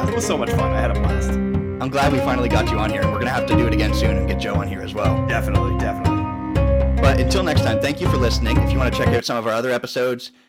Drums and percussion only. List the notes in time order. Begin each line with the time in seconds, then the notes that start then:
0.03 frame drum
0.53 frame drum
0.78 frame drum
1.04 frame drum
1.29 frame drum
1.54 frame drum
2.04 frame drum
2.30 frame drum
2.54 frame drum
2.79 frame drum
3.03 frame drum
3.53 frame drum
3.80 frame drum
4.04 frame drum
4.29 frame drum
4.54 frame drum
5.04 darbuka dum, frame drum
5.18 darbuka ka
5.30 darbuka tek, frame drum
5.55 frame drum, darbuka dum
5.79 darbuka tek, frame drum
6.04 frame drum, darbuka dum
6.55 darbuka dum, frame drum
6.69 darbuka ka
6.80 darbuka tek, frame drum
7.04 frame drum, darbuka dum
7.29 darbuka tek, frame drum
7.55 frame drum, darbuka dum
8.05 darbuka dum, frame drum
8.20 darbuka ka
8.31 darbuka tek, frame drum
8.56 frame drum, darbuka dum
8.81 darbuka tek, frame drum
9.06 darbuka dum, frame drum